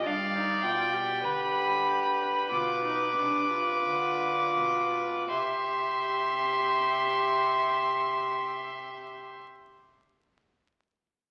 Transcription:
X:1
M:4/4
L:1/16
Q:1/4=40
K:Gphr
V:1 name="Violin"
f2 g2 =b4 d'8 | c'16 |]
V:2 name="Violin"
d4 =B12 | =e16 |]
V:3 name="Viola"
D E F G4- G F E D F4- F | G16 |]
V:4 name="Cello" clef=bass
G,,2 =B,,2 D,4 B,,2 C,2 D,2 B,,2 | C,16 |]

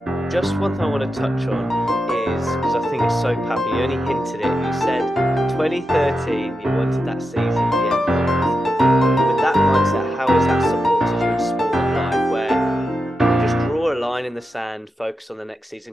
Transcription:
X:1
M:2/4
L:1/16
Q:"Swing 16ths" 1/4=82
K:Bb
V:1 name="Upright piano"
[Fdf]6 z2 | z [Bb] [cc'] [_d_d']2 [cc'] [Bb] [Aa] | [Bfb]3 [cc']3 [Bb]2 | [Aa] [Gg] [Aa] [Gg] [Ff] [Gg]3 |
[Afa]6 z2 | z [Bb] [cc'] [dd']2 [cc'] [Bb] [Aa] | [Bb] [cc'] [Bb] [Aa] [Bb] [cc']3 | [Bb] [Gg] [Aa] [Bb]2 [Ff]2 [Aa] |
[Gg] [Ff] [Gg]2 [Afa]4 | [B,,,F,,F,B,DFd']2 z6 |]
V:2 name="Upright piano" clef=bass
[F,,,F,,]2 [G,,,G,,]2 [A,,,A,,]2 [C,,C,]2 | [B,,,B,,]2 [F,B,D]2 [F,,,F,,]2 [F,B,D]2 | [B,,,B,,]2 [F,B,D]2 [F,,,F,,]2 [F,B,D]2 | [F,,,F,,]2 [F,CE]2 [C,,C,]2 [F,CE]2 |
[F,,,F,,]2 [F,CE]2 [C,,C,]2 [F,CE]2 | [B,,,B,,]2 [F,B,D]2 [F,,,F,,]2 [F,B,D]2 | [C,,C,]2 [=E,B,G]2 [G,,,G,,]2 [E,B,G]2 | [F,,,F,,]2 [F,B,D]2 [B,,,B,,]2 [F,B,D]2 |
[F,,,F,,]2 [F,CE]2 [C,,C,]2 [F,CE]2 | z8 |]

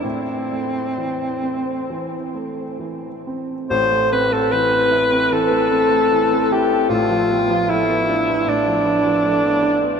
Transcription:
X:1
M:4/4
L:1/16
Q:1/4=75
K:Am
V:1 name="Alto saxophone"
C12 z4 | c2 B A B4 A6 G2 | F4 E4 D8 |]
V:2 name="Grand piano"
A,,2 A,2 E,2 C2 E,2 A,2 E,2 C2 | [A,,,A,,] A, C A, E, C E C E, A, C A, E, C E C | [A,,,A,,] F, B, F, A, B, D B, A,, F, B, F, A, B, D B, |]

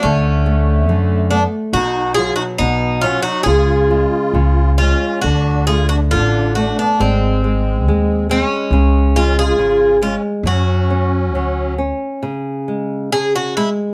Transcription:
X:1
M:2/4
L:1/16
Q:1/4=69
K:F#m
V:1 name="Bouzouki"
C6 D2 | F2 G F ^D2 ^E F | G6 ^E2 | F2 G F ^E2 F D |
^B,6 C2- | C2 ^E G3 E2 | F6 z2 | [K:C#m] z4 G F E2 |]
V:2 name="Accordion"
A,6 B,2 | ^D2 ^E D B,2 C D | ^E6 C2 | D2 ^E D D2 D B, |
G,6 G,2- | G,2 C ^E3 C2 | C6 z2 | [K:C#m] z8 |]
V:3 name="Nylon-string guitar" clef=bass
D,2 A,2 D,2 A,2 | B,,2 F,2 B,,2 F,2 | C,2 G,2 C,2 G,2 | D,2 A,2 D,2 A,2 |
G,2 G,2 G,2 G,2 | C,2 G,2 C,2 G,2 | F,2 C2 F,2 C2 | [K:C#m] C,2 G,2 C,2 G,2 |]
V:4 name="Upright bass" clef=bass
D,,4 F,,4 | B,,,4 B,,,4 | C,,4 C,,4 | D,,4 A,,,4 |
G,,,4 ^D,,4 | C,,4 G,,,4 | F,,4 D,,4 | [K:C#m] z8 |]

